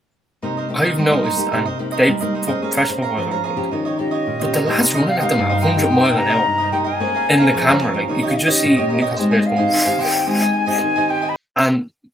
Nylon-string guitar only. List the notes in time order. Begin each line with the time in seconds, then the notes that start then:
0.42 C3 A#3 D#4 G4
0.69 A#3 D#4 G4
0.98 G3
1.11 A#3 D#4 G4
1.37 A#3 D#4 G4
1.53 C3 A#3 D#4 G4
1.79 A#3 D#4 G4
2.08 G3
2.22 A#3 D#4 G4
2.47 C#4 G#4 C5
2.63 A#3
2.89 C#4 G#4 C5
3.17 F3
3.31 C#4 G#4 C5
3.56 C#4 F4 G4
3.72 D#3
3.99 C#4 F4 G4
4.27 A#2
4.41 C#4 F4 G4
4.67 A#3 D#4 G4
4.82 C3
5.22 A#3 D#4 G4
5.38 G2
5.76 A#3 D#4 G4
5.92 C3
6.18 A#3 D#4 G4
6.45 G2
6.72 A#3 D#4 G4
7.00 A#3 C#4 G#4 C5
7.41 C#4 G#4 C5
7.55 F3
7.69 C#4 G#4 C5
7.93 C#4 F4 G4
8.08 D#3
8.48 C#4 F4 G4
8.64 A#2
8.78 C#4 F4 G4
9.19 G#3 C4 D#4 G4
9.58 C4 D#4 G4
9.73 D#3
9.86 C4 D#4 G4
10.27 G#3 C4 D#4
10.67 C4 D#4 G4
10.83 D#3
10.97 C4 D#4 G4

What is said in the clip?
I've noticed, and Dave, fresh footballers probably wouldn't, but the lads running at them at 100 mile an hour in the camera, like you could just see Newcastle players going, and